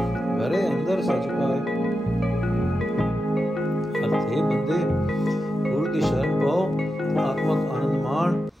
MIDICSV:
0, 0, Header, 1, 6, 480
1, 0, Start_track
1, 0, Tempo, 759494
1, 1889, Time_signature, 4, 2, 24, 8
1, 5368, End_track
2, 0, Start_track
2, 0, Title_t, "Synth bell"
2, 0, Program_c, 0, 98
2, 0, Control_c, 0, 64, 127
2, 0, Note_on_c, 0, 65, 71
2, 0, Note_on_c, 0, 70, 68
2, 0, Note_on_c, 0, 73, 82
2, 85, Note_off_c, 0, 73, 0
2, 95, Note_off_c, 0, 65, 0
2, 95, Note_on_c, 0, 65, 70
2, 323, Note_off_c, 0, 65, 0
2, 337, Note_off_c, 0, 70, 0
2, 337, Note_on_c, 0, 70, 90
2, 441, Note_off_c, 0, 70, 0
2, 448, Note_on_c, 0, 70, 76
2, 678, Note_off_c, 0, 70, 0
2, 690, Note_on_c, 0, 73, 71
2, 805, Note_off_c, 0, 73, 0
2, 816, Note_on_c, 0, 65, 69
2, 1044, Note_off_c, 0, 65, 0
2, 1055, Note_on_c, 0, 70, 94
2, 1157, Note_off_c, 0, 70, 0
2, 1165, Note_on_c, 0, 70, 73
2, 1396, Note_off_c, 0, 70, 0
2, 1405, Note_on_c, 0, 73, 80
2, 1522, Note_off_c, 0, 73, 0
2, 1536, Note_on_c, 0, 65, 76
2, 1764, Note_off_c, 0, 65, 0
2, 1775, Note_on_c, 0, 70, 92
2, 1878, Note_off_c, 0, 70, 0
2, 1886, Note_on_c, 0, 70, 80
2, 1896, Control_c, 0, 64, 0
2, 2018, Control_c, 0, 64, 127
2, 2117, Note_off_c, 0, 70, 0
2, 2129, Note_on_c, 0, 72, 73
2, 2244, Note_off_c, 0, 72, 0
2, 2254, Note_on_c, 0, 65, 69
2, 2483, Note_off_c, 0, 65, 0
2, 2495, Note_on_c, 0, 70, 104
2, 2602, Note_off_c, 0, 70, 0
2, 2609, Note_on_c, 0, 70, 72
2, 2838, Note_off_c, 0, 70, 0
2, 2849, Note_on_c, 0, 72, 81
2, 2964, Note_off_c, 0, 72, 0
2, 2974, Note_on_c, 0, 65, 74
2, 3203, Note_off_c, 0, 65, 0
2, 3216, Note_on_c, 0, 70, 96
2, 3323, Note_off_c, 0, 70, 0
2, 3330, Note_on_c, 0, 70, 79
2, 3558, Note_off_c, 0, 70, 0
2, 3571, Note_on_c, 0, 72, 72
2, 3686, Note_off_c, 0, 72, 0
2, 3700, Note_on_c, 0, 65, 71
2, 3926, Note_off_c, 0, 65, 0
2, 3940, Note_on_c, 0, 70, 92
2, 4045, Note_off_c, 0, 70, 0
2, 4051, Note_on_c, 0, 70, 78
2, 4279, Note_off_c, 0, 70, 0
2, 4290, Note_on_c, 0, 72, 85
2, 4405, Note_off_c, 0, 72, 0
2, 4421, Note_on_c, 0, 65, 77
2, 4646, Note_off_c, 0, 65, 0
2, 4662, Note_on_c, 0, 70, 96
2, 4766, Note_off_c, 0, 70, 0
2, 5368, End_track
3, 0, Start_track
3, 0, Title_t, "Ambient pad"
3, 0, Program_c, 1, 92
3, 0, Note_on_c, 1, 56, 76
3, 0, Note_on_c, 1, 68, 78
3, 5368, Note_off_c, 1, 56, 0
3, 5368, Note_off_c, 1, 68, 0
3, 5368, End_track
4, 0, Start_track
4, 0, Title_t, "Synth texture"
4, 0, Program_c, 2, 99
4, 0, Note_on_c, 2, 56, 77
4, 0, Note_on_c, 2, 68, 77
4, 4770, Note_off_c, 2, 56, 0
4, 4770, Note_off_c, 2, 68, 0
4, 5368, End_track
5, 0, Start_track
5, 0, Title_t, "Tine electric piano"
5, 0, Program_c, 3, 4
5, 0, Control_c, 3, 64, 127
5, 0, Note_on_c, 3, 53, 86
5, 0, Note_on_c, 3, 58, 77
5, 0, Note_on_c, 3, 61, 78
5, 0, Note_on_c, 3, 68, 100
5, 659, Note_off_c, 3, 53, 0
5, 662, Note_off_c, 3, 58, 0
5, 665, Note_off_c, 3, 61, 0
5, 667, Note_off_c, 3, 68, 0
5, 679, Note_on_c, 3, 53, 88
5, 685, Note_on_c, 3, 58, 81
5, 691, Note_on_c, 3, 61, 77
5, 696, Note_on_c, 3, 68, 104
5, 1857, Note_off_c, 3, 53, 0
5, 1860, Note_off_c, 3, 58, 0
5, 1863, Note_off_c, 3, 61, 0
5, 1866, Note_off_c, 3, 68, 0
5, 1882, Note_on_c, 3, 51, 88
5, 1888, Note_on_c, 3, 56, 80
5, 1893, Note_on_c, 3, 60, 79
5, 1898, Control_c, 3, 64, 0
5, 1898, Note_on_c, 3, 68, 98
5, 2026, Control_c, 3, 64, 127
5, 2579, Note_off_c, 3, 51, 0
5, 2582, Note_off_c, 3, 56, 0
5, 2584, Note_off_c, 3, 60, 0
5, 2587, Note_off_c, 3, 68, 0
5, 2601, Note_on_c, 3, 51, 93
5, 2607, Note_on_c, 3, 56, 89
5, 2611, Note_on_c, 3, 60, 82
5, 2618, Note_on_c, 3, 68, 105
5, 3778, Note_off_c, 3, 51, 0
5, 3781, Note_off_c, 3, 56, 0
5, 3783, Note_off_c, 3, 60, 0
5, 3787, Note_off_c, 3, 68, 0
5, 3801, Note_on_c, 3, 51, 90
5, 3808, Note_on_c, 3, 56, 86
5, 3812, Note_on_c, 3, 60, 77
5, 3818, Note_on_c, 3, 68, 96
5, 4498, Note_off_c, 3, 51, 0
5, 4502, Note_off_c, 3, 56, 0
5, 4504, Note_off_c, 3, 60, 0
5, 4507, Note_off_c, 3, 68, 0
5, 4522, Note_on_c, 3, 51, 95
5, 4528, Note_on_c, 3, 56, 82
5, 4533, Note_on_c, 3, 60, 84
5, 4540, Note_on_c, 3, 68, 102
5, 4766, Note_off_c, 3, 51, 0
5, 4768, Note_off_c, 3, 56, 0
5, 4771, Note_off_c, 3, 60, 0
5, 4774, Note_off_c, 3, 68, 0
5, 5368, End_track
6, 0, Start_track
6, 0, Title_t, "Fingered electric bass"
6, 0, Program_c, 4, 33
6, 0, Note_on_c, 4, 34, 95
6, 84, Note_off_c, 4, 34, 0
6, 1303, Note_on_c, 4, 34, 84
6, 1630, Note_off_c, 4, 34, 0
6, 1653, Note_on_c, 4, 29, 94
6, 1764, Note_off_c, 4, 29, 0
6, 1891, Note_on_c, 4, 34, 93
6, 2003, Note_off_c, 4, 34, 0
6, 3095, Note_on_c, 4, 29, 91
6, 3205, Note_off_c, 4, 29, 0
6, 3817, Note_on_c, 4, 34, 96
6, 3926, Note_off_c, 4, 34, 0
6, 5368, End_track
0, 0, End_of_file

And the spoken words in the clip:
ਘਰੇ ਅੰਦਰ ਸਚ ਪਾਏ। ਅਰਥੇ ਬੰਦੇ ਗੁਰੂ ਦੀ ਸ਼ਰਨ ਪਾਓ ਆਤਮਕ ਆਨੰਦ ਮਾਣ।